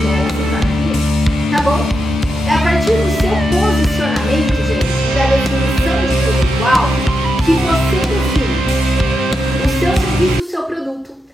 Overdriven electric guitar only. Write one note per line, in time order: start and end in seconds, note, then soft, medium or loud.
0.00 0.29 D3 medium
0.00 0.30 A3 medium
0.00 0.30 D4 loud
0.30 0.62 D3 loud
0.30 0.63 A3 medium
0.30 0.63 D4 loud
0.62 0.93 D3 medium
0.62 0.94 A3 loud
0.62 0.94 D4 loud
0.94 1.26 D3 loud
0.94 1.26 A3 loud
0.94 1.27 D4 loud
1.27 1.58 D3 medium
1.27 1.58 A3 medium
1.27 1.59 D4 medium
1.59 1.90 D3 medium
1.59 1.90 A3 medium
1.59 1.90 D4 loud
1.91 2.22 D3 medium
1.91 2.23 A3 medium
1.91 2.23 D4 medium
2.24 2.54 D3 loud
2.24 2.55 A3 loud
2.24 2.55 D4 loud
2.56 2.86 D3 medium
2.56 2.87 A3 medium
2.56 2.87 D4 medium
2.87 3.20 D3 medium
2.87 3.20 A3 medium
2.87 3.21 D4 loud
3.21 3.51 D3 medium
3.21 3.52 A3 medium
3.21 3.52 D4 loud
3.52 3.83 D3 loud
3.52 3.84 A3 loud
3.52 3.84 D4 loud
3.85 4.15 D3 medium
3.85 4.16 A3 medium
3.85 4.17 D4 medium
4.17 4.48 D3 medium
4.17 4.49 A3 loud
4.17 4.49 D4 loud
4.49 4.79 D3 medium
4.49 4.80 A3 medium
4.49 4.80 D4 medium
4.81 5.14 C3 medium
4.81 5.14 G3 loud
4.81 5.14 C4 loud
5.14 5.45 C3 medium
5.14 5.46 G3 loud
5.14 5.46 C4 loud
5.46 5.78 C3 medium
5.46 5.78 G3 loud
5.46 5.79 C4 loud
5.78 6.09 C3 medium
5.78 6.10 G3 medium
5.78 6.10 C4 medium
6.10 6.41 C3 loud
6.10 6.42 G3 loud
6.10 6.42 C4 loud
6.43 6.73 C3 medium
6.43 6.74 G3 medium
6.43 6.74 C4 medium
6.74 7.05 C3 medium
6.74 7.06 G3 loud
6.74 7.06 C4 loud
7.06 7.37 C3 medium
7.06 7.38 G3 medium
7.06 7.38 C4 medium
7.38 7.70 C3 loud
7.38 7.71 G3 loud
7.38 7.71 C4 loud
7.71 8.02 C3 medium
7.71 8.03 G3 medium
7.71 8.02 C4 medium
8.03 8.34 C3 medium
8.03 8.35 G3 medium
8.03 8.35 C4 loud
8.35 8.66 C3 medium
8.35 8.68 G3 loud
8.35 8.67 C4 medium
8.67 8.98 C3 loud
8.67 9.00 G3 loud
8.67 8.99 C4 loud
9.00 9.31 C3 medium
9.00 9.32 G3 medium
9.00 9.32 C4 loud
9.32 9.63 C3 medium
9.32 9.64 G3 loud
9.32 9.64 C4 loud
9.64 9.95 C3 medium
9.64 9.98 G3 loud
9.64 9.95 C4 medium
9.97 10.28 G2 loud
9.97 10.28 D3 loud
9.97 10.29 G3 loud
10.29 10.40 G2 medium
10.29 10.40 D3 loud
10.29 10.40 G3 loud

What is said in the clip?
daí ela se torna cliente. Tá bom? É a partir do seu posicionamento, gente, e da definição de público-alvo que você define o seu serviço, o seu produto.